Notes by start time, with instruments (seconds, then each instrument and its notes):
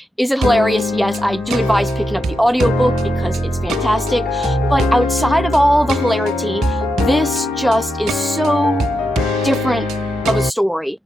0.41 upright bass G#1, grand piano G#2 D#4 G4 G#4 C5, kick, closed hi-hat
0.78 closed hi-hat
1.14 closed hi-hat
1.51 upright bass C2, grand piano C3 E4 G4 A#4 C5, cross-stick, closed hi-hat
1.88 closed hi-hat
2.24 upright bass E1, kick, closed hi-hat
2.60 upright bass F1, grand piano D#4 F4 G#4 C5, kick, closed hi-hat
2.98 closed hi-hat
3.34 closed hi-hat
3.69 upright bass G#1, grand piano D#4 F4 G4 A#4, cross-stick, closed hi-hat
3.76 grand piano G#4
4.07 grand piano G#4 F5, closed hi-hat
4.26 grand piano C5 G#5
4.43 upright bass C2, grand piano A#4 G5, closed hi-hat
4.62 grand piano G#4 F5
4.79 upright bass C#2, grand piano C#3 C#4 F4 G#4 C5, kick, closed hi-hat
5.18 closed hi-hat
5.53 closed hi-hat
5.88 upright bass F2, grand piano C#4 D#4 G#4 C5, cross-stick, closed hi-hat
5.95 grand piano F4
6.25 grand piano C#5 A#5, closed hi-hat
6.62 upright bass D2, grand piano C5 G#5, kick, closed hi-hat
6.81 grand piano G#4 F5
6.98 upright bass D#2, grand piano D#3 C#4 D#4 F#4 A#4, kick, closed hi-hat
7.06 grand piano G4
7.36 closed hi-hat
7.71 closed hi-hat
8.07 upright bass G2, grand piano C#4 D#4 G4 C#5, cross-stick, closed hi-hat
8.45 grand piano F5, closed hi-hat
8.64 grand piano A#4 G5
8.80 upright bass G1, grand piano F5, kick, closed hi-hat
8.99 grand piano G4 D#5
9.16 upright bass G#1, grand piano G#2 D#4 G4 G#4 C5, kick, crash
9.53 closed hi-hat
9.90 closed hi-hat
10.25 upright bass C2, grand piano C3 E4 G4 A#4 C5, cross-stick, closed hi-hat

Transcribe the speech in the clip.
Is it hilarious? Yes, I do advise picking up the audiobook because it's fantastic. But outside of all the hilarity, this just is so different of a story.